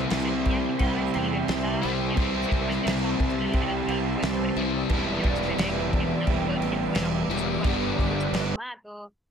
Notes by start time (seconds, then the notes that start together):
Already playing: C3 E3 G3 C4 E4 E5 G5 C6
0.10 C2 E3, snare, crash
0.45 E4, kick, crash
0.79 C2 C3 G3 C4 G4, kick, crash
0.84 E4
1.14 E2, crash
1.48 C2 E3, snare, crash
1.82 C2 C3 G3 C4 E4, crash
2.16 C2 C3 E3 G3, kick, crash
2.20 C4 E4 A5
2.51 C2, kick, crash
2.70 snare
2.85 C2 E3, snare, crash
3.19 C2 E4, kick, crash
3.53 C2 C3 G3 C4 E4 G4, kick, crash
3.87 C2, crash
4.22 C2 E3, snare, crash
4.56 C2 G3 C4 E4, crash
4.60 C3
4.89 E1 E3 G3 B3 D5 D6, kick, crash
4.94 B3 E4
5.23 E1 D4, kick, crash
5.42 snare
5.58 E1 B3, snare, crash
5.93 D4, kick, crash
6.27 E1 E3 G3 B3 E4 G4, kick, crash
6.60 A1 B3, crash
6.95 E1 B3, snare, crash
7.28 E1 B3 E4, crash
7.32 E3 G3
7.63 G1 G2 D3 G3 B3 F#5, kick, crash
7.67 D4
7.98 G1 B3, kick, crash
8.32 G1, snare, crash